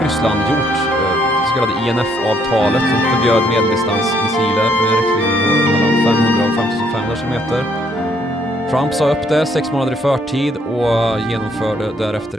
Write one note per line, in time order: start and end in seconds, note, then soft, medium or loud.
0.00 2.58 D#2 medium
0.00 2.59 C4 medium
0.00 1.81 G4 loud
0.00 0.93 G5 loud
0.22 0.60 D#3 medium
0.45 0.83 C4 medium
0.67 1.04 G4 medium
0.91 1.27 C5 medium
0.91 1.78 C6 loud
1.13 1.48 G4 medium
1.33 1.69 G5 medium
1.55 1.90 C6 medium
1.76 2.23 F4 medium
1.76 2.11 G5 medium
1.76 2.62 A#5 loud
1.97 2.32 C5 medium
2.17 2.53 G4 medium
2.22 3.48 G4 loud
2.40 2.62 C4 medium
2.60 5.18 F2 loud
2.60 5.19 A3 medium
2.60 3.05 A5 loud
2.82 3.17 C3 medium
3.03 3.38 C4 medium
3.03 3.90 C6 loud
3.24 3.60 F4 medium
3.46 3.81 A4 medium
3.46 3.93 A4 loud
3.69 4.03 C5 medium
3.90 4.33 G4 loud
3.90 4.25 F5 medium
3.90 4.34 D6 loud
4.11 4.47 A5 medium
4.32 5.23 A4 loud
4.32 4.69 F5 medium
4.32 5.20 C6 loud
4.57 4.92 C5 medium
4.80 5.15 A4 medium
5.02 5.23 F4 medium
5.20 6.96 G2 medium
5.20 6.96 A#3 loud
5.20 6.14 A#4 loud
5.20 5.68 D6 loud
5.45 5.80 D3 medium
5.65 6.01 G3 medium
5.65 6.59 A#5 loud
5.89 6.24 F4 medium
6.11 6.58 G4 medium
6.11 6.46 A#4 medium
6.34 6.69 G4 medium
6.57 7.04 F4 medium
6.57 6.92 F5 medium
6.57 7.01 A5 loud
6.79 7.01 A#5 medium
7.00 7.93 D#2 medium
7.00 7.90 C4 medium
7.00 7.49 D#4 medium
7.00 7.94 G5 loud
7.26 7.63 D#3 medium
7.48 7.86 G3 medium
7.48 7.95 G4 medium
7.73 7.96 D#4 medium
7.93 10.80 F2 medium
7.93 8.75 A3 medium
7.93 9.33 A4 medium
7.93 10.28 F5 medium
8.20 8.57 C3 medium
8.44 8.80 A3 soft
8.68 9.04 C4 medium
8.88 9.36 D4 medium
8.88 9.27 C5 medium
9.15 9.50 A4 medium
9.35 9.84 C4 medium
9.35 9.83 D#4 medium
9.35 9.73 C5 soft
9.61 9.98 C6 medium
9.81 10.33 D4 medium
9.81 10.82 D4 medium
9.81 10.23 C5 soft
10.10 10.49 A4 medium
10.32 10.82 C4 medium
10.32 10.74 C5 soft
10.60 10.84 C4 soft
10.82 12.32 A#1 medium
10.82 11.76 G4 medium
11.08 11.44 F2 soft
11.33 11.67 A#3 soft
11.54 11.88 D4 soft
11.73 12.32 F4 medium
11.73 12.14 A#4 medium
11.73 12.32 A#4 medium
11.73 12.10 A#4 soft
11.96 12.31 D4 soft
12.18 12.32 A4 soft
12.18 12.32 D5 soft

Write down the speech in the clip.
Ryssland gjort, eh, det så kallade INF-avtalet som förbjöd medeldistansmissiler med en räckvidd på mellan 500 och 5500 km. Trump sa upp det sex månader i förtid och genomförde därefter